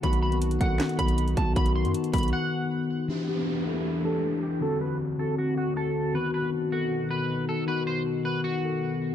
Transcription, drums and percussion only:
0.03 kick loud
0.03 closed hi-hat medium
0.13 closed hi-hat medium
0.32 closed hi-hat medium
0.42 closed hi-hat loud
0.51 closed hi-hat medium
0.61 kick loud
0.61 closed hi-hat medium
0.80 snare loud
0.80 clap loud
0.80 closed hi-hat medium
0.89 closed hi-hat medium
0.99 kick medium
0.99 closed hi-hat medium
1.08 closed hi-hat medium
1.18 closed hi-hat medium
1.28 closed hi-hat medium
1.37 kick loud
1.37 closed hi-hat medium
1.56 kick loud
1.56 closed hi-hat medium
1.66 closed hi-hat medium
1.85 closed hi-hat medium
1.94 closed hi-hat loud
2.04 closed hi-hat medium
2.13 kick loud
2.13 closed hi-hat medium
2.13 open hi-hat medium
2.18 closed hi-hat medium
2.23 closed hi-hat medium
2.28 closed hi-hat soft

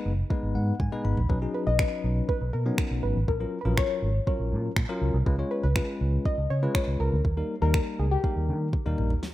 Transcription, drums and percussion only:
0.30 kick loud
0.80 kick loud
0.80 high tom medium
0.92 mid tom medium
1.05 mid tom medium
1.17 floor tom medium
1.30 kick loud
1.79 finger snap loud
1.79 kick loud
2.29 kick loud
2.78 finger snap loud
2.78 kick loud
3.28 kick loud
3.78 finger snap loud
3.78 kick loud
4.27 kick loud
4.76 finger snap loud
4.76 kick loud
5.26 kick loud
5.76 finger snap loud
5.76 kick loud
6.25 kick loud
6.75 finger snap loud
6.75 kick loud
7.25 kick loud
7.74 finger snap loud
7.74 kick loud
8.24 kick loud
8.73 kick loud
8.73 high tom medium
8.86 mid tom medium
8.98 mid tom medium
9.10 floor tom medium
9.23 snare soft

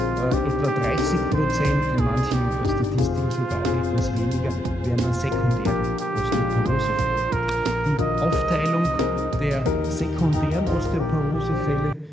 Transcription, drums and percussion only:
0.16 closed hi-hat soft
0.16 shaker soft
0.31 kick loud
0.31 closed hi-hat medium
0.31 shaker medium
0.49 closed hi-hat soft
0.49 shaker soft
0.64 closed hi-hat medium
0.64 shaker soft
0.82 closed hi-hat medium
0.82 shaker soft
0.98 snare loud
0.98 closed hi-hat medium
0.98 shaker medium
1.16 shaker soft
1.32 kick medium
1.32 closed hi-hat medium
1.50 closed hi-hat medium
1.50 shaker soft
1.65 kick medium
1.65 closed hi-hat medium
1.65 shaker medium
1.82 shaker medium
1.98 kick medium
1.98 closed hi-hat medium
2.17 closed hi-hat soft
2.17 shaker medium
2.31 snare medium
2.31 closed hi-hat medium
2.31 shaker medium
2.51 shaker soft
2.65 kick medium
2.65 closed hi-hat medium
2.84 closed hi-hat soft
2.84 shaker soft
2.98 kick loud
2.98 closed hi-hat medium
2.98 shaker medium
3.17 closed hi-hat soft
3.17 shaker soft
3.31 closed hi-hat medium
3.31 shaker soft
3.50 closed hi-hat medium
3.50 shaker soft
3.65 snare loud
3.65 closed hi-hat medium
3.65 shaker medium
3.84 shaker soft
3.98 kick medium
3.98 closed hi-hat medium
4.16 closed hi-hat medium
4.16 shaker soft
4.31 closed hi-hat medium
4.31 shaker medium
4.50 shaker medium
4.65 kick medium
4.65 closed hi-hat medium
4.84 closed hi-hat soft
4.84 shaker soft
4.98 snare medium
4.98 closed hi-hat medium
4.98 shaker medium
5.19 shaker soft
5.32 closed hi-hat medium
5.51 closed hi-hat soft
5.51 shaker soft
5.65 kick loud
5.65 closed hi-hat medium
5.65 shaker medium
5.84 closed hi-hat soft
5.84 shaker soft
5.98 closed hi-hat medium
5.98 shaker soft
6.16 closed hi-hat medium
6.16 shaker soft
6.32 snare loud
6.32 closed hi-hat medium
6.32 shaker medium
6.50 shaker soft
6.66 kick medium
6.66 closed hi-hat medium
6.84 closed hi-hat medium
6.84 shaker soft
6.99 kick medium
6.99 closed hi-hat medium
6.99 shaker medium
7.17 shaker medium
7.32 kick medium
7.32 closed hi-hat medium
7.51 closed hi-hat soft
7.51 shaker soft
7.65 snare medium
7.65 closed hi-hat medium
7.65 shaker medium
7.85 shaker soft
7.99 kick medium
7.99 closed hi-hat medium
8.18 closed hi-hat soft
8.18 shaker soft
8.32 kick medium
8.32 closed hi-hat medium
8.32 shaker medium
8.51 closed hi-hat soft
8.51 shaker soft
8.66 closed hi-hat medium
8.66 shaker soft
8.84 closed hi-hat medium
8.84 shaker soft
8.99 snare loud
8.99 closed hi-hat medium
8.99 shaker medium
9.18 closed hi-hat soft
9.18 shaker soft
9.33 kick medium
9.33 closed hi-hat medium
9.51 snare soft
9.51 closed hi-hat medium
9.51 shaker soft
9.66 kick medium
9.66 closed hi-hat medium
9.66 high tom medium
9.66 shaker medium
9.84 closed hi-hat soft
9.84 high tom soft
9.84 shaker medium
10.00 closed hi-hat medium
10.18 closed hi-hat soft
10.18 mid tom medium
10.18 shaker medium
10.33 closed hi-hat medium
10.33 mid tom medium
10.33 shaker medium
10.51 closed hi-hat soft
10.51 shaker soft
10.67 floor tom loud
10.67 open hi-hat medium
10.85 closed hi-hat soft
10.85 floor tom medium
10.85 shaker soft

